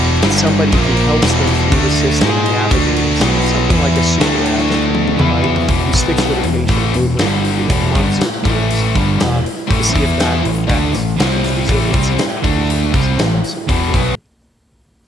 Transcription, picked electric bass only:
Already playing: E1
0.24 G1
0.73 A#1
1.23 E1
1.72 D2
2.23 G#2
2.72 D2
3.21 B1
3.70 E2
4.19 D2
5.20 E2
5.69 E1
5.94 B1
6.43 E1
6.69 A1
6.94 E1
7.19 G1
7.70 E1
7.96 G1
8.20 muted picked electric bass stroke
8.46 A1
8.95 G1
9.20 E1
9.71 A1
9.95 E2
10.44 A1
10.69 D2
10.94 A1
11.20 C2
11.69 A1
11.94 C2
12.20 muted picked electric bass stroke
12.44 D2
12.94 C2
13.19 A1
13.69 E1
13.94 B1

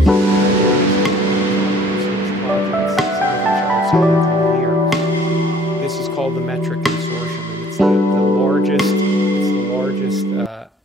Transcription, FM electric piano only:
0.06 G3 D4 F#4 A4 B4
2.49 D5
2.73 E5
2.98 F#5
3.21 G5
3.46 A5
3.70 B5
3.93 E3 E4 F#4 G4 C#5
4.02 D5
7.79 G3 D4 F#4 A4 B4

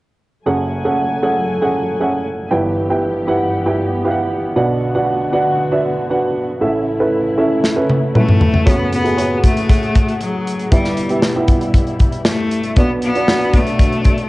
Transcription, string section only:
0.46 F#3 A3 G#5
2.51 G2 E3 B3 G4
4.56 D3 F#4
6.60 C#3 A3 E4
8.66 A2 F#4 G#4
10.72 B2 G3 E4
12.76 B2 F#3 D4

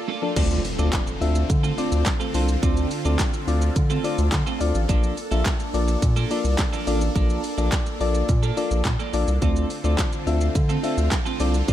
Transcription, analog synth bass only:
0.36 D2
0.79 D2
1.21 D2
1.50 D3
1.92 D2
2.34 C2
2.63 D2
3.05 D2
3.48 D2
3.76 D3
4.18 D2
4.32 D3
4.61 D2
4.75 A1
4.89 A#1
5.32 A#1
5.74 A#1
6.02 A#2
6.45 C2
6.87 A1
7.16 A#1
7.58 A#1
8.00 A#1
8.29 A#2
8.71 A#1
8.85 A#2
9.13 A#1
9.28 C2
9.42 D2
9.84 D2
10.27 D2
10.55 D3
10.98 D2
11.40 C2
11.68 D2

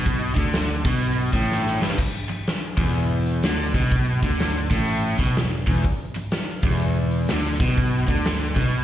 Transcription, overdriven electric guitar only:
Already playing: B2
0.34 D3
0.86 B2
1.33 A2
1.81 G2
2.30 muted overdriven electric guitar stroke
2.78 E2
3.44 D3
3.75 B2
4.23 D3
4.71 A2
5.19 B2
5.37 E2
5.68 E2
6.17 muted overdriven electric guitar stroke
6.65 E2
7.30 D3
7.61 B2
8.07 D3
8.56 B2

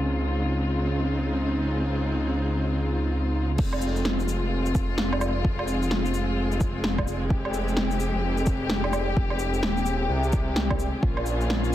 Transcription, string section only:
Already playing: C#3 G#3 C4 D#4 F4
3.57 G#3 C4 F4
7.30 G4
11.02 A#3 C#4 F4

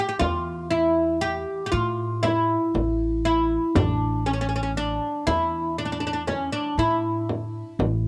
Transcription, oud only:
0.09 G4
0.20 F4
0.71 E4
1.21 G4
1.66 G4
1.72 F4
2.23 E4
3.25 E4
3.76 D4
4.26 C#4
4.33 C#4
4.41 C#4
4.49 C#4
4.56 C#4
4.63 C#4
4.77 D4
5.27 E4
5.78 D4
5.85 D4
5.92 D4
6.00 D4
6.07 D4
6.13 D4
6.27 C#4
6.52 D4
6.79 E4

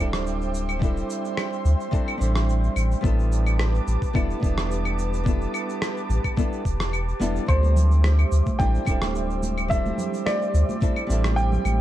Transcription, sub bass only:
0.00 D1
1.65 D2
2.21 A1
2.76 A1
3.04 A1
3.88 A1
4.15 E1
4.43 E1
6.09 A1
6.65 E1
7.20 E1
7.49 D2
8.32 D2
8.60 A1
8.87 D1
10.54 D2
11.10 A1
11.65 A1

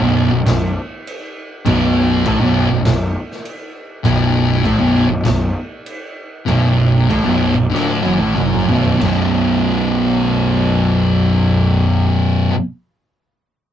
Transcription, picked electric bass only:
0.00 B0
0.31 B0
0.46 B0
1.66 B0
2.25 A1
2.39 B0
2.69 B0
2.85 B0
4.05 B0
4.65 A1
4.80 B0
5.10 B0
5.25 B0
6.48 B0
7.10 A1
7.26 B0
7.57 B0
7.73 D1
8.04 F#1
8.19 A1
8.36 F#1
8.68 B0
9.01 B0

